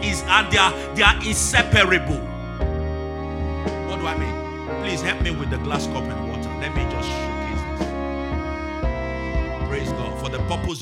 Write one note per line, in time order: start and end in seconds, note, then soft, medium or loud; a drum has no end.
0.00 1.03 C#2 medium
0.00 2.64 C#3 soft
0.00 2.64 G#3 medium
0.00 0.49 C#4 medium
0.00 1.60 C#4 medium
0.00 0.54 D#4 medium
0.00 1.58 F4 medium
0.00 2.58 F4 medium
0.00 0.50 G4 medium
0.00 8.79 D#5 soft
0.00 2.58 F5 medium
0.00 8.78 C#6 medium
0.00 floor tom medium
0.54 1.53 C#4 medium
0.54 1.53 D#4 medium
0.54 1.53 G#4 medium
1.06 2.06 C#2 medium
1.06 kick medium
1.32 floor tom medium
1.56 2.56 C#4 medium
1.56 2.56 D#4 medium
1.56 2.56 F4 medium
1.56 snare medium
2.10 2.58 A#1 medium
2.59 5.17 D#2 medium
2.59 4.12 D#3 medium
2.59 3.59 C#4 medium
2.59 3.60 D#4 medium
2.59 6.71 G4 medium
2.59 3.60 G4 medium
2.59 6.71 A#5 soft
2.59 kick medium
2.59 floor tom medium
3.17 3.69 C#4 medium
3.40 floor tom medium
3.64 4.63 C#4 medium
3.64 4.63 D#4 medium
3.64 4.68 D#4 medium
3.64 4.64 G4 medium
3.64 snare loud
4.17 floor tom medium
4.67 5.66 C#3 medium
4.67 5.23 C4 medium
4.67 5.67 D#4 medium
4.67 5.67 A#4 medium
5.20 6.72 D#2 medium
5.20 6.51 A#3 medium
5.20 kick medium
5.47 floor tom medium
5.72 6.70 C#4 medium
5.72 6.71 D#4 medium
5.72 6.71 G4 medium
5.72 snare medium
6.50 7.83 D#4 medium
6.76 8.79 C#2 medium
6.76 8.27 C#3 medium
6.76 7.74 C#4 medium
6.76 7.75 D#4 medium
6.76 8.81 F4 medium
6.76 7.75 F4 medium
6.76 8.81 G#5 medium
6.76 kick medium
6.76 floor tom medium
7.53 floor tom medium
7.79 8.78 C#4 medium
7.79 8.34 C#4 medium
7.79 8.78 D#4 medium
7.79 8.78 F4 medium
7.79 snare loud
8.32 8.87 D#4 medium
8.32 floor tom medium
8.82 9.31 C2 medium
8.82 10.34 C3 medium
8.82 9.81 A#3 medium
8.82 9.81 C4 medium
8.82 9.82 E4 medium
8.82 9.88 E4 loud
8.82 10.70 G4 medium
8.82 10.70 E5 medium
8.82 10.70 A#5 medium
8.82 10.70 C6 medium
8.82 kick medium
9.35 10.34 C2 medium
9.35 kick medium
9.61 floor tom medium
9.86 10.70 A#3 medium
9.86 10.70 C4 soft
9.86 10.70 E4 medium
9.86 high tom soft
10.38 10.70 C2 loud
10.38 mid tom medium
10.64 floor tom medium